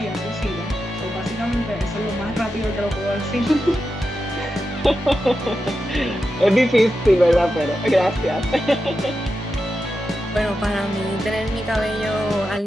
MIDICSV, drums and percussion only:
0, 0, Header, 1, 2, 480
1, 0, Start_track
1, 0, Tempo, 552995
1, 616, Time_signature, 4, 2, 24, 8
1, 10927, End_track
2, 0, Start_track
2, 0, Title_t, "Drums"
2, 128, Note_on_c, 9, 38, 127
2, 128, Note_on_c, 9, 49, 82
2, 215, Note_off_c, 9, 38, 0
2, 215, Note_off_c, 9, 49, 0
2, 369, Note_on_c, 9, 36, 107
2, 369, Note_on_c, 9, 49, 67
2, 456, Note_off_c, 9, 36, 0
2, 456, Note_off_c, 9, 49, 0
2, 610, Note_on_c, 9, 36, 124
2, 611, Note_on_c, 9, 49, 81
2, 697, Note_off_c, 9, 36, 0
2, 698, Note_off_c, 9, 49, 0
2, 853, Note_on_c, 9, 49, 69
2, 940, Note_off_c, 9, 49, 0
2, 1095, Note_on_c, 9, 38, 119
2, 1095, Note_on_c, 9, 49, 90
2, 1182, Note_off_c, 9, 38, 0
2, 1182, Note_off_c, 9, 49, 0
2, 1330, Note_on_c, 9, 36, 84
2, 1332, Note_on_c, 9, 49, 64
2, 1417, Note_off_c, 9, 36, 0
2, 1419, Note_off_c, 9, 49, 0
2, 1570, Note_on_c, 9, 36, 119
2, 1574, Note_on_c, 9, 49, 97
2, 1657, Note_off_c, 9, 36, 0
2, 1660, Note_off_c, 9, 49, 0
2, 1812, Note_on_c, 9, 38, 35
2, 1812, Note_on_c, 9, 49, 70
2, 1899, Note_off_c, 9, 38, 0
2, 1899, Note_off_c, 9, 49, 0
2, 2052, Note_on_c, 9, 38, 120
2, 2052, Note_on_c, 9, 49, 98
2, 2139, Note_off_c, 9, 38, 0
2, 2139, Note_off_c, 9, 49, 0
2, 2289, Note_on_c, 9, 36, 97
2, 2292, Note_on_c, 9, 49, 77
2, 2376, Note_off_c, 9, 36, 0
2, 2379, Note_off_c, 9, 49, 0
2, 2529, Note_on_c, 9, 36, 122
2, 2531, Note_on_c, 9, 49, 95
2, 2616, Note_off_c, 9, 36, 0
2, 2618, Note_off_c, 9, 49, 0
2, 2774, Note_on_c, 9, 49, 69
2, 2861, Note_off_c, 9, 49, 0
2, 3009, Note_on_c, 9, 38, 120
2, 3009, Note_on_c, 9, 49, 95
2, 3096, Note_off_c, 9, 38, 0
2, 3096, Note_off_c, 9, 49, 0
2, 3246, Note_on_c, 9, 49, 64
2, 3247, Note_on_c, 9, 36, 84
2, 3333, Note_off_c, 9, 49, 0
2, 3334, Note_off_c, 9, 36, 0
2, 3488, Note_on_c, 9, 36, 120
2, 3492, Note_on_c, 9, 49, 94
2, 3575, Note_off_c, 9, 36, 0
2, 3578, Note_off_c, 9, 49, 0
2, 3727, Note_on_c, 9, 38, 36
2, 3727, Note_on_c, 9, 49, 75
2, 3814, Note_off_c, 9, 38, 0
2, 3814, Note_off_c, 9, 49, 0
2, 3960, Note_on_c, 9, 38, 120
2, 3960, Note_on_c, 9, 49, 89
2, 4046, Note_off_c, 9, 38, 0
2, 4046, Note_off_c, 9, 49, 0
2, 4204, Note_on_c, 9, 49, 71
2, 4206, Note_on_c, 9, 36, 101
2, 4291, Note_off_c, 9, 49, 0
2, 4292, Note_off_c, 9, 36, 0
2, 4440, Note_on_c, 9, 49, 88
2, 4444, Note_on_c, 9, 36, 110
2, 4527, Note_off_c, 9, 49, 0
2, 4531, Note_off_c, 9, 36, 0
2, 4684, Note_on_c, 9, 49, 69
2, 4770, Note_off_c, 9, 49, 0
2, 4926, Note_on_c, 9, 38, 114
2, 4926, Note_on_c, 9, 49, 91
2, 5013, Note_off_c, 9, 38, 0
2, 5013, Note_off_c, 9, 49, 0
2, 5165, Note_on_c, 9, 49, 61
2, 5166, Note_on_c, 9, 36, 83
2, 5252, Note_off_c, 9, 49, 0
2, 5253, Note_off_c, 9, 36, 0
2, 5406, Note_on_c, 9, 36, 118
2, 5406, Note_on_c, 9, 49, 87
2, 5492, Note_off_c, 9, 36, 0
2, 5492, Note_off_c, 9, 49, 0
2, 5649, Note_on_c, 9, 38, 36
2, 5649, Note_on_c, 9, 49, 71
2, 5736, Note_off_c, 9, 38, 0
2, 5736, Note_off_c, 9, 49, 0
2, 5887, Note_on_c, 9, 38, 127
2, 5887, Note_on_c, 9, 49, 90
2, 5973, Note_off_c, 9, 38, 0
2, 5973, Note_off_c, 9, 49, 0
2, 6121, Note_on_c, 9, 49, 81
2, 6123, Note_on_c, 9, 36, 103
2, 6208, Note_off_c, 9, 49, 0
2, 6210, Note_off_c, 9, 36, 0
2, 6357, Note_on_c, 9, 49, 95
2, 6362, Note_on_c, 9, 36, 125
2, 6444, Note_off_c, 9, 49, 0
2, 6449, Note_off_c, 9, 36, 0
2, 6599, Note_on_c, 9, 49, 79
2, 6686, Note_off_c, 9, 49, 0
2, 6839, Note_on_c, 9, 38, 117
2, 6839, Note_on_c, 9, 49, 94
2, 6926, Note_off_c, 9, 38, 0
2, 6926, Note_off_c, 9, 49, 0
2, 7078, Note_on_c, 9, 49, 69
2, 7080, Note_on_c, 9, 36, 82
2, 7165, Note_off_c, 9, 49, 0
2, 7167, Note_off_c, 9, 36, 0
2, 7317, Note_on_c, 9, 49, 93
2, 7320, Note_on_c, 9, 36, 119
2, 7404, Note_off_c, 9, 49, 0
2, 7407, Note_off_c, 9, 36, 0
2, 7557, Note_on_c, 9, 49, 76
2, 7644, Note_off_c, 9, 49, 0
2, 7802, Note_on_c, 9, 38, 113
2, 7802, Note_on_c, 9, 49, 94
2, 7889, Note_off_c, 9, 38, 0
2, 7889, Note_off_c, 9, 49, 0
2, 8041, Note_on_c, 9, 36, 105
2, 8044, Note_on_c, 9, 49, 76
2, 8128, Note_off_c, 9, 36, 0
2, 8131, Note_off_c, 9, 49, 0
2, 8280, Note_on_c, 9, 36, 115
2, 8282, Note_on_c, 9, 49, 89
2, 8367, Note_off_c, 9, 36, 0
2, 8369, Note_off_c, 9, 49, 0
2, 8522, Note_on_c, 9, 49, 71
2, 8609, Note_off_c, 9, 49, 0
2, 8761, Note_on_c, 9, 38, 124
2, 8761, Note_on_c, 9, 49, 85
2, 8848, Note_off_c, 9, 38, 0
2, 8848, Note_off_c, 9, 49, 0
2, 8998, Note_on_c, 9, 49, 57
2, 9000, Note_on_c, 9, 36, 83
2, 9085, Note_off_c, 9, 49, 0
2, 9087, Note_off_c, 9, 36, 0
2, 9236, Note_on_c, 9, 49, 85
2, 9240, Note_on_c, 9, 36, 123
2, 9323, Note_off_c, 9, 49, 0
2, 9327, Note_off_c, 9, 36, 0
2, 9484, Note_on_c, 9, 38, 35
2, 9484, Note_on_c, 9, 49, 66
2, 9571, Note_off_c, 9, 38, 0
2, 9571, Note_off_c, 9, 49, 0
2, 9718, Note_on_c, 9, 38, 113
2, 9718, Note_on_c, 9, 49, 84
2, 9805, Note_off_c, 9, 38, 0
2, 9805, Note_off_c, 9, 49, 0
2, 9962, Note_on_c, 9, 36, 97
2, 9962, Note_on_c, 9, 49, 73
2, 10048, Note_off_c, 9, 36, 0
2, 10049, Note_off_c, 9, 49, 0
2, 10199, Note_on_c, 9, 49, 87
2, 10201, Note_on_c, 9, 36, 120
2, 10285, Note_off_c, 9, 49, 0
2, 10287, Note_off_c, 9, 36, 0
2, 10440, Note_on_c, 9, 49, 78
2, 10527, Note_off_c, 9, 49, 0
2, 10681, Note_on_c, 9, 38, 113
2, 10681, Note_on_c, 9, 49, 92
2, 10768, Note_off_c, 9, 38, 0
2, 10768, Note_off_c, 9, 49, 0
2, 10927, End_track
0, 0, End_of_file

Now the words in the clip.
y así sigo. So, básicamente eso es lo más rápido que lo puedo decir. es difícil, ¿verdad? Pero gracias. Bueno, para mí tener mi cabello al